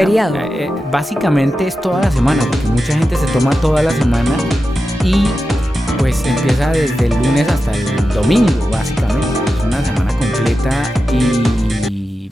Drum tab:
HH |----------------|xxoxxxoxxxoxxxox|xxoxxxoxxxoxxxox|xxoxxxoxxxoxxxox|
SH |----------------|xx-xxx-xxx-xxx-x|xx-xxx-xxx-xxx-x|xx-xxx-xxx-xxx-x|
SD |----------------|----o-------o---|-o--o-------o---|----o-------o---|
BD |----------------|o---o---o---o---|o---o---o---o---|o---o---o---o---|

HH |xxoxxxoxxxoxxxox|xxoxxxoxxxoxxxox|
SH |xx-xxx-xxx-xxx-x|xx-xxx-xxx-xxx-x|
SD |-o--o-------o---|----o-------o---|
BD |o---o---o---o---|o---o---o---o---|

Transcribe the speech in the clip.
Feriado. eh, eh, básicamente es toda la semana, porque mucha gente se toma toda la semana y pues empieza desde el lunes hasta el domingo, básicamente. Es una semana completa y